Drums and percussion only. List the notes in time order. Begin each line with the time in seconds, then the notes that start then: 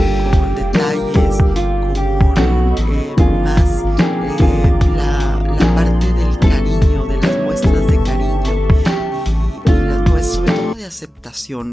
0.33 kick, closed hi-hat
0.73 finger snap, snare, closed hi-hat, tambourine
1.14 kick, closed hi-hat
1.40 kick
1.56 closed hi-hat
1.95 closed hi-hat
2.21 kick
2.36 finger snap, snare, closed hi-hat, tambourine
2.77 closed hi-hat
3.18 kick, closed hi-hat
3.57 kick, closed hi-hat
3.97 finger snap, snare, closed hi-hat, tambourine
4.38 kick, closed hi-hat
4.64 kick
4.81 kick, closed hi-hat
5.20 closed hi-hat
5.60 finger snap, snare, closed hi-hat, tambourine
6.01 closed hi-hat
6.42 kick, closed hi-hat
6.82 kick, closed hi-hat
7.22 finger snap, snare, closed hi-hat, tambourine
7.62 kick, closed hi-hat
7.89 kick
8.05 closed hi-hat
8.45 closed hi-hat
8.70 kick
8.85 finger snap, snare, closed hi-hat, tambourine
9.26 closed hi-hat
9.67 kick, closed hi-hat
10.06 kick, closed hi-hat
10.46 finger snap, snare, closed hi-hat, tambourine